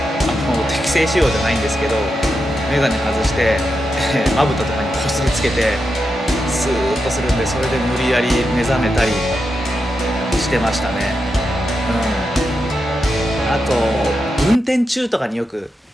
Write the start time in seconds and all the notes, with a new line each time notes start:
Already playing: C#3 E3 G#3 C#4 B4 E5 C#6
0.20 C#2 C#3 E3 G#3 C#4, kick, snare, ride
0.54 C#3 E3 G#3 C#4, ride
0.88 C#2 C#3 E3 G#3 C#4, ride
1.21 C#2 C#3 F#3 A3 C#4 A4 F#5 E6, kick, crash
1.55 C#3 F#3 A3 C#4, ride
1.89 C#3 F#3 A3 C#4, ride
2.22 C#2 C#3 F#3 A3 C#4, kick, snare, ride
2.56 C#3 F#3 A3 C#4, ride
2.89 C#2 C#3 F#3 A3 C#4, ride
3.23 C#2 C#3 F#3 A3 C#4 F#6, kick, ride
3.57 C#3 F#3 A3 C#4, ride
3.90 C#3 F#3 A3 C#4, ride
4.25 C#2 C#3 F#3 A3 C#4, kick, snare, ride
4.59 C#3 F#3 A3 C#4, ride
4.93 C#2 C#3 F#3 A3 C#4, ride
5.26 B1 B2 F#3 B3 D4 B4 D5 A5 D6, kick, crash
5.60 B2 F#3 B3 D4, ride
5.94 B2 F#3 B3 D4 B4, ride
6.28 B1 B2 F#3 B3 D4, kick, snare, ride
6.61 B2 F#3 B3 D4 D5, ride
6.95 B1 B2 F#3 B3 D4, ride
7.29 B1 B2 F#3 B3 D4 E5, kick, ride
7.63 B2 F#3 B3 D4 D5, ride
7.96 B2 F#3 B3 D4, ride
8.30 B1 B2 F#3 B3 D4 B4, kick, snare, ride
8.64 A1 A2 E3 A3 E4, ride
8.97 F#1 F#3 C#4 F#4 A4 C#5, kick, crash
9.31 B1 B2 F#3 B3 D4 F#4 A4 B4 D5 B5
9.65 B2 F#3 B3 D4 F#4 B4, ride
9.99 B2 F#3 B3 D4 F#4 B4, ride
10.32 B1 B2 F#3 B3 D4 F#4, kick, snare, ride
10.36 B4
10.67 B2 F#3 B3 D4 F#4 B4 D5, ride
11.00 B1 B2 F#3 B3 D4 F#4 B4, ride
11.34 B1 B2 F#3 B3 D4 F#4 B4 E5, kick, ride
11.68 B2 F#3 B3 D4 F#4 B4 D5, ride
12.02 B2 F#3 B3 D4 F#4 B4, ride
12.35 B1 B2 F#3 B3 D4 F#4 B4, kick, snare, ride
12.69 D2 D3 A3 D4 A4, ride
13.03 A1 A2 E3 A3 E4 A4 E5, kick, crash
13.35 C#2 C#3 E3 B4 C#5 C#6
13.39 G#3 C#4
13.71 C#3 E3 G#3 C#4, ride
14.04 C#3 E3 G#3 C#4 B4, ride
14.38 C#2 C#3 E3 G#3 C#4, kick, snare, ride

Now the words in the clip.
あの適正使用じゃないんですけど眼鏡外してえーまぶたとかにこすりつけてスーッとするんでそれで無理やり目覚めたりしてましたね。うん。あと運転中とかによく